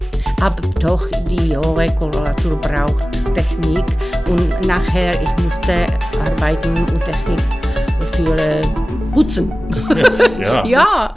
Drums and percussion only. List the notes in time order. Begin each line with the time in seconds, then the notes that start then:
0.01 snare, shaker
0.13 closed hi-hat
0.26 snare, shaker
0.38 kick, snare, closed hi-hat, shaker
0.51 shaker
0.63 closed hi-hat
0.76 shaker
0.88 kick, closed hi-hat, shaker
1.01 shaker
1.13 closed hi-hat, open hi-hat
1.26 shaker
1.38 kick, snare, closed hi-hat, shaker
1.51 shaker
1.63 snare, closed hi-hat, open hi-hat
1.76 shaker
1.88 kick, closed hi-hat, shaker
2.01 shaker
2.13 closed hi-hat, open hi-hat
2.26 shaker
2.38 kick, snare, closed hi-hat, shaker
2.51 shaker
2.63 closed hi-hat, open hi-hat
2.76 shaker
2.88 kick, closed hi-hat, shaker
3.01 shaker
3.13 open hi-hat
3.26 shaker
3.38 kick, snare, closed hi-hat, shaker
3.51 open hi-hat, shaker
3.63 closed hi-hat, open hi-hat
3.76 shaker
3.88 kick, closed hi-hat, shaker
4.01 snare, shaker
4.13 closed hi-hat, open hi-hat
4.26 snare, shaker
4.38 kick, snare, closed hi-hat, shaker
4.51 shaker
4.63 closed hi-hat, open hi-hat
4.76 shaker
4.88 kick, closed hi-hat, shaker
5.01 shaker
5.13 closed hi-hat, open hi-hat
5.26 shaker
5.38 kick, snare, closed hi-hat, shaker
5.51 shaker
5.63 snare, closed hi-hat, open hi-hat
5.76 shaker
5.88 kick, closed hi-hat, shaker
6.01 snare, closed hi-hat, shaker
6.13 open hi-hat
6.26 closed hi-hat, shaker
6.38 kick, snare, closed hi-hat, shaker
6.51 shaker
6.63 closed hi-hat, open hi-hat
6.76 shaker
6.88 kick, closed hi-hat, shaker
7.01 shaker
7.13 open hi-hat
7.26 shaker
7.38 kick, snare, closed hi-hat, shaker
7.51 open hi-hat, shaker
7.63 closed hi-hat, open hi-hat
7.76 shaker
7.88 kick, closed hi-hat, shaker
8.01 snare, shaker
8.13 closed hi-hat, open hi-hat
8.26 snare, shaker
8.38 snare, closed hi-hat, shaker
8.51 shaker
8.63 closed hi-hat, open hi-hat
8.76 shaker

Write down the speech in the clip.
Aber doch, die hohe Koloratur braucht Technik und nachher ich musste arbeiten und Technik für äh, Putzen. Ja. ja,